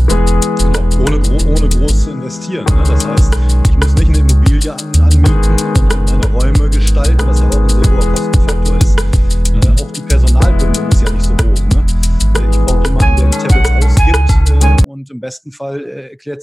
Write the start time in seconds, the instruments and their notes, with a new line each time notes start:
0.08 sub bass E1, grand piano E3 G#3 B3 G#4, shaker
0.27 shaker
0.42 closed hi-hat, shaker
0.59 sub bass E1, shaker
0.74 cross-stick, shaker
0.91 shaker
1.07 sub bass F#1, cross-stick, closed hi-hat, shaker
1.24 shaker
1.39 sub bass E1, shaker
1.56 shaker
1.71 closed hi-hat, shaker
1.88 sub bass G#1, shaker
2.66 sub bass C#2, grand piano D#3 G#3 C#4 G#4, kick, shaker
2.85 shaker
3.00 closed hi-hat, shaker
3.17 sub bass B1, kick, shaker
3.33 cross-stick, shaker
3.49 shaker
3.65 sub bass C#2, kick, closed hi-hat, shaker
3.82 cross-stick, shaker
3.97 sub bass C#2, kick, shaker
4.14 shaker
4.29 closed hi-hat, shaker
4.46 sub bass G#1, kick, shaker
4.61 shaker
4.78 shaker
4.94 sub bass D#2, closed hi-hat, shaker
5.11 shaker
5.24 sub bass G#1, grand piano D#3 G#3 B3 G#4, kick, shaker
5.43 shaker
5.58 closed hi-hat, shaker
5.75 sub bass F#1, kick, shaker
5.91 cross-stick, shaker
6.07 shaker
6.23 sub bass G#1, kick, cross-stick, closed hi-hat, shaker
6.40 shaker
6.55 sub bass G#1, kick, shaker
6.72 shaker
6.87 closed hi-hat, shaker
7.04 sub bass B1, shaker
7.19 grand piano D#3 G#3 B3 G#4, cross-stick, shaker
7.37 shaker
7.52 sub bass G#1, closed hi-hat, shaker
7.69 shaker
7.82 sub bass E1, grand piano E3 G#3 B3 G#4, kick, shaker
8.01 shaker
8.16 closed hi-hat, shaker
8.34 sub bass E1, kick, shaker
8.49 cross-stick, shaker
8.66 shaker
8.81 sub bass F#1, kick, closed hi-hat, shaker
8.98 cross-stick, shaker
9.13 sub bass E1, kick, shaker
9.30 shaker
9.45 closed hi-hat, shaker
9.62 sub bass F#1, kick, shaker
9.77 shaker
9.95 shaker
10.10 sub bass B1, closed hi-hat, shaker
10.27 shaker
10.40 sub bass E1, grand piano E3 G#3 B3 E4, kick, shaker
10.59 shaker
10.74 closed hi-hat, shaker
10.92 sub bass E1, kick, shaker
11.07 cross-stick, shaker
11.23 shaker
11.39 sub bass F#1, kick, cross-stick, closed hi-hat, shaker
11.56 shaker
11.71 sub bass E1, kick, shaker
11.88 shaker
12.03 closed hi-hat, shaker
12.20 sub bass G#1, shaker
12.35 grand piano E3 G#3 B3 G#4, cross-stick, shaker
12.53 shaker
12.68 sub bass E1, closed hi-hat, shaker
12.85 cross-stick, shaker
12.98 sub bass C#2, grand piano D#3 G#3 C#4 G#4 C#5, flute G#5, kick, shaker
13.17 shaker
13.32 closed hi-hat, cabasa, high woodblock, shaker
13.49 sub bass B1, flute F#5, kick, shaker
13.65 cross-stick, shaker
13.81 high woodblock, shaker
13.97 sub bass C#2, flute G#5, kick, closed hi-hat, cabasa, shaker
14.14 cross-stick, shaker
14.29 sub bass C#2, kick, high woodblock, shaker
14.46 shaker
14.61 grand piano D#3 G#3 C#4 G#4 C#5, flute G#5, closed hi-hat, cabasa, shaker
14.78 sub bass G#1, kick, shaker